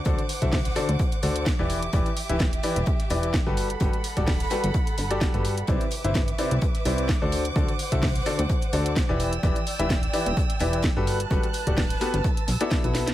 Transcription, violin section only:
Already playing: C5 F#5 D6
1.70 G4 E5
3.57 A4 F#5 B5
5.68 B4 E5 D6
7.32 C5 F#5
9.20 D5 G5 E6
11.07 B4 A5 F#6
12.24 E6

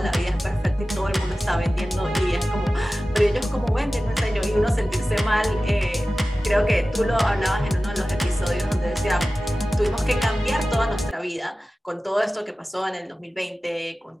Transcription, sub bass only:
Already playing: G#1
0.28 G#1
0.40 G#1
0.90 G#1
1.41 G#1
1.91 G#1
2.29 G#1
2.41 G#1
2.92 G#1
3.42 G#1
3.93 G#1
4.31 G#1
4.43 G#1
4.93 G#1
5.44 G#1
5.94 G#1
6.33 G#1
6.45 G#1
6.95 F#1
7.46 G#1
7.96 G#1
8.35 G#1
8.46 G#1
8.97 G#1
9.47 G#1
9.98 G#1
10.36 G#1
10.48 G#1
10.98 G#1

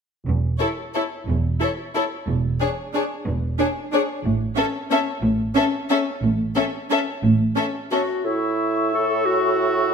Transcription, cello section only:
0.27 E2
1.27 E2
2.28 E2
3.27 E2
4.25 A2
5.23 A2
6.23 A2
7.23 A2

